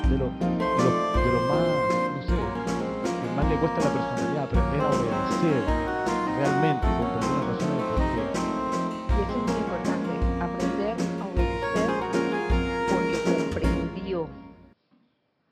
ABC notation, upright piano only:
X:1
M:3/4
L:1/8
Q:1/4=159
K:Bb
V:1 name="Upright piano"
F,,2 [F,B,CEF] z [F,A,CEF] z | B,,2 [F,B,CDF] z [F,B,CDF] z | [K:Bbm] B,,2 [F,B,DF] z [F,B,DF] z | F,,2 [F,B,DF] z [F,B,DF] z |
E,,2 [G,B,EF] z [G,B,EF] z | B,,2 [G,B,EF] z [G,B,EF] z | F,,2 [F,=A,CE] z [F,A,CE] z | C,2 [F,=A,CE] z [F,A,CE] z |
B,,2 [F,A,B,D] z [F,A,B,D] z | F,,2 [F,A,B,D] z [F,A,B,D] z | B,,2 [F,A,B,D] z [F,A,B,D] z | F,,2 [F,A,B,D] z [F,A,B,D] z |
[F,A,B,D] z4 z |]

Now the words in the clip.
los, de los, de los más, no sé, que más le cuesta a la personalidad, aprender a obedecer realmente, comprender las razones de por qué. Y eso es muy importante, aprender a obedecer porque comprendió